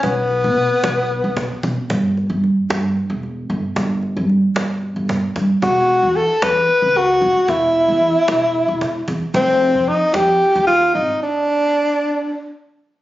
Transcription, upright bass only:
X:1
M:7/8
L:1/16
Q:1/4=113
K:Edor
V:1 name="Upright bass" clef=bass
B,,,3 B,,2 z B,,,3 B,,,2 z B,, z | G,,,3 G,,2 z G,,2 z E,,,3 G,,, z | G,,,3 G,,2 z G,,,3 G,,,2 z G,, z | E,,,3 E,,2 z E,,2 z C,,3 E,,, z |
E,,,3 E,,2 z E,,,3 E,,,2 z E,, z | =F,,,3 =F,,2 z F,,2 z _E,,3 _A,,, z | z12 z2 |]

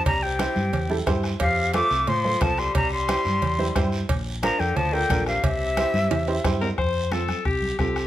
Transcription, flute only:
X:1
M:4/4
L:1/8
Q:1/4=178
K:F
V:1 name="Flute"
b g4 z3 | f2 d'2 c'2 a c' | b c'6 z | z2 b g a g2 f |
e6 z2 | z8 |]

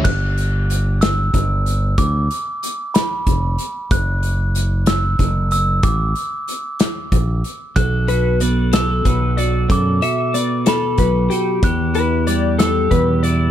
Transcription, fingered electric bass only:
X:1
M:6/8
L:1/8
Q:3/8=62
K:G
V:1 name="Fingered electric bass" clef=bass
G,,,4 G,,,2 | D,, z3 =F,,, z | F,,,4 F,,,2 | A,,, z3 _B,,, z |
B,,,4 B,,,2 | F,, z3 B,,, z | E,,4 E,,2 |]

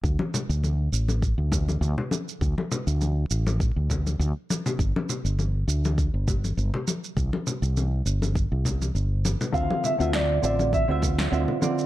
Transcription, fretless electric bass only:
X:1
M:4/4
L:1/16
Q:"Swing 16ths" 1/4=101
K:Dm
V:1 name="Fretless electric bass" clef=bass
D,, z2 D,,3 A,,,3 D,,3 D,, z3 | D,, z2 D,,3 A,,,3 D,,3 D,, z3 | G,,, z2 G,,,3 D,,3 G,,,3 G,,, z3 | C,, z2 C,,3 G,,,3 C,,3 G,,,3 z |
D,, z2 D,,3 A,,,3 D,,3 D,, z3 |]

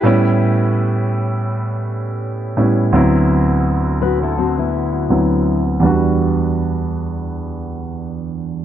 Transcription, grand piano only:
X:1
M:4/4
L:1/16
Q:"Swing 16ths" 1/4=83
K:Em
V:1 name="Grand piano"
G z12 z3 | z16 | z16 |]
V:2 name="Grand piano"
[A,,G,B,^CE]12- [A,,G,B,CE]2 [A,,G,B,CE]2 | [D,,F,B,CE]12 [D,,F,B,CE]4 | [E,,G,B,DF]16 |]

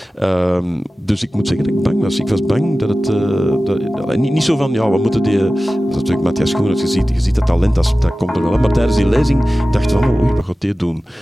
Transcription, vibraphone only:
X:1
M:4/4
L:1/16
Q:"Swing 16ths" 1/4=69
K:Fm
V:1 name="Vibraphone"
z6 [A,CFG] [A,CFG]6 [A,CFG]3- | [A,CFG]6 [A,CFG] [A,CFG]6 [A,CFG]3 | z6 [B,EFA] [B,EFA]6 [B,EFA]3 |]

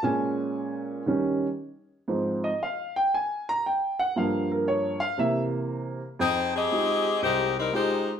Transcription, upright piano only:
X:1
M:4/4
L:1/8
Q:"Swing" 1/4=117
K:Fm
V:1 name="Upright piano"
a4 z4 | z e f g a b g _g | f B d f =e z3 | z8 |]
V:2 name="Upright piano" clef=bass
[B,,A,D]4 [E,G,D] z3 | [A,,F,C] z6 z | [G,,F,B,]3 z [C,=E,B,]3 z | F,,2 [A,EFG] z C,,2 [A,EFG] z |]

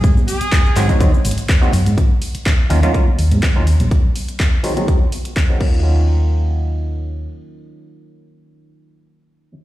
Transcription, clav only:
X:1
M:4/4
L:1/16
Q:"Swing 16ths" 1/4=124
K:Ebdor
V:1 name="Clav" clef=bass
z6 [E,G,A,CG] [E,G,A,CG] [E,G,A,CG] z4 [E,G,A,CG] z2 | z6 [E,G,B,DF] [E,G,B,DF] [E,G,B,DF] z4 [E,G,B,DF] z2 | z6 [E,G,A,CG] [E,G,A,CG] [E,G,A,CG] z4 [E,G,A,CG] [E,G,B,DF]2- | [E,G,B,DF]16- |
[E,G,B,DF]16 |]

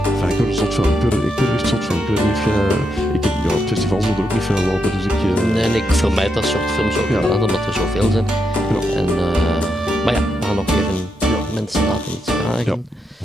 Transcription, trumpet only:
X:1
M:4/4
L:1/8
Q:1/4=113
K:Gm
V:1 name="Trumpet"
z2 d2 d3 B | c4 z2 ^F2 | G3 B c2 B c- | c3 d4 z |
z2 d2 d3 B | d z d z d z d z |]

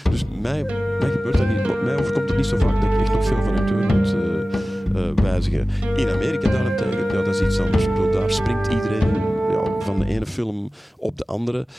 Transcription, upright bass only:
X:1
M:4/4
L:1/8
Q:1/4=94
K:Gm
V:1 name="Upright bass" clef=bass
G,,,4 G,, z2 G,,, | G,,,4 G,, z2 G,,, | G,,,4 G,, z2 G,,, | G,,,4 G,, z2 G,,, |]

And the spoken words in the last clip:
Dus mij, mij gebeurt dat niet. Mij overkomt het niet zo vaak dat ik echt nog veel van acteur moet eh, eh, wijzigen. In Amerika daarentegen, ja, dat is iets anders. Daar springt iedereen ja, van de ene film op de andere.